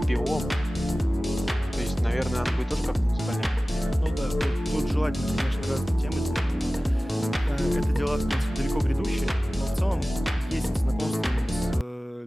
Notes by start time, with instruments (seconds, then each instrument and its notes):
Already playing: analog polysynth F3 A3 D4 F4 A4
0.02 analog synth bass D2, kick, closed hi-hat, shaker
0.16 cross-stick, closed hi-hat, shaker
0.26 analog synth bass D1, open hi-hat
0.40 analog synth bass D1, closed hi-hat, shaker
0.51 analog synth bass D2, kick, clap, closed hi-hat, shaker
0.65 shaker
0.75 analog synth bass D1, open hi-hat
0.88 analog synth bass D1, closed hi-hat, shaker
0.99 analog synth bass F#2, analog polysynth F#3 A3 C#4 E4 G#4, kick, closed hi-hat, shaker
1.14 shaker
1.24 analog synth bass F#1, open hi-hat
1.37 analog synth bass F#1, open hi-hat, shaker
1.48 analog synth bass F#2, kick, clap, closed hi-hat, shaker
1.62 shaker
1.73 analog synth bass F#1, open hi-hat
1.86 analog synth bass F#1, closed hi-hat, shaker
1.97 analog synth bass E2, analog polysynth F#3 B3 D4 E4 A4, kick, closed hi-hat, shaker
2.11 closed hi-hat, shaker
2.22 analog synth bass E1, open hi-hat
2.35 analog synth bass E1, closed hi-hat, shaker
2.46 analog synth bass E2, kick, clap, closed hi-hat, shaker
2.60 shaker
2.70 analog synth bass E1, open hi-hat
2.84 analog synth bass E1, cross-stick, closed hi-hat, shaker
2.94 analog synth bass A1, analog polysynth E3 A3 B3 C#4 G#4, kick, closed hi-hat, shaker
3.09 shaker
3.19 analog synth bass A2, open hi-hat
3.33 analog synth bass A2, closed hi-hat, shaker
3.44 analog synth bass A1, kick, clap, closed hi-hat, shaker
3.57 cross-stick, shaker
3.67 analog synth bass D1, analog polysynth F3 A3 D4 F4 A4, open hi-hat
3.81 analog synth bass D1, closed hi-hat, shaker
3.93 analog synth bass D2, kick, closed hi-hat, shaker
4.06 cross-stick, closed hi-hat, shaker
4.17 analog synth bass D1, open hi-hat
4.30 analog synth bass D1, closed hi-hat, shaker
4.41 analog synth bass D2, kick, clap, closed hi-hat, shaker
4.55 shaker
4.66 analog synth bass D1, open hi-hat
4.79 analog synth bass D1, closed hi-hat, shaker
4.89 analog synth bass F#2, analog polysynth F#3 A3 C#4 E4 G#4, kick, closed hi-hat, shaker
5.04 shaker
5.15 analog synth bass F#1, open hi-hat
5.28 analog synth bass F#1, open hi-hat, shaker
5.39 analog synth bass F#2, kick, clap, closed hi-hat, shaker
5.52 closed hi-hat, shaker
5.63 analog synth bass F#1, open hi-hat
5.76 analog synth bass F#1, closed hi-hat, shaker
5.87 analog synth bass E2, analog polysynth F#3 B3 D4 E4 A4, kick, closed hi-hat, shaker
6.01 analog synth bass E1, closed hi-hat, shaker
6.12 analog synth bass E1, open hi-hat
6.25 analog synth bass E1, closed hi-hat, shaker
6.36 analog synth bass E2, kick, clap, closed hi-hat, shaker
6.50 closed hi-hat, shaker
6.61 analog synth bass E1, open hi-hat
6.74 analog synth bass E1, cross-stick, closed hi-hat, shaker
6.85 analog synth bass A1, analog polysynth E3 A3 B3 C#4 G#4, kick, closed hi-hat, shaker
6.99 shaker
7.09 analog synth bass A2, open hi-hat
7.23 analog synth bass A2, closed hi-hat, shaker
7.34 analog synth bass A1, kick, clap, closed hi-hat, shaker
7.47 cross-stick, shaker
7.58 analog synth bass D1, analog polysynth F3 A3 D4 F4 A4, open hi-hat
7.71 analog synth bass D1, closed hi-hat, shaker
7.83 analog synth bass D2, kick, closed hi-hat, shaker
7.96 cross-stick, closed hi-hat, shaker
8.07 analog synth bass D1, open hi-hat
8.20 analog synth bass D1, closed hi-hat, shaker
8.31 analog synth bass D2, kick, clap, closed hi-hat, shaker
8.45 shaker
8.56 analog synth bass D1, open hi-hat
8.69 analog synth bass D1, closed hi-hat, shaker
8.80 analog synth bass F#2, analog polysynth F#3 A3 C#4 E4 G#4, kick, closed hi-hat, shaker
8.94 shaker
9.05 analog synth bass F#1, open hi-hat
9.18 analog synth bass F#1, open hi-hat, shaker
9.29 analog synth bass F#2, kick, clap, closed hi-hat, shaker
9.43 shaker
9.53 analog synth bass F#1, open hi-hat
9.67 analog synth bass F#1, closed hi-hat, shaker
9.77 analog synth bass E2, analog polysynth F#3 B3 D4 E4 A4, kick, closed hi-hat, shaker
9.91 closed hi-hat, shaker
10.02 analog synth bass E1, open hi-hat
10.15 analog synth bass E1, closed hi-hat, shaker
10.27 analog synth bass E2, kick, clap, closed hi-hat, shaker
10.41 shaker
10.51 analog synth bass E1, open hi-hat
10.64 analog synth bass E1, cross-stick, closed hi-hat, shaker
10.75 analog synth bass A1, analog polysynth E3 A3 B3 C#4 G#4, kick, closed hi-hat, shaker
10.89 shaker
11.00 analog synth bass A2, open hi-hat
11.13 analog synth bass A2, closed hi-hat, shaker
11.24 analog synth bass A1, kick, clap, closed hi-hat, shaker
11.38 cross-stick, shaker
11.48 analog synth bass D1, analog polysynth F3 A3 D4 F4 A4, open hi-hat
11.62 analog synth bass D1, closed hi-hat, shaker
11.73 analog synth bass D2, kick, closed hi-hat, shaker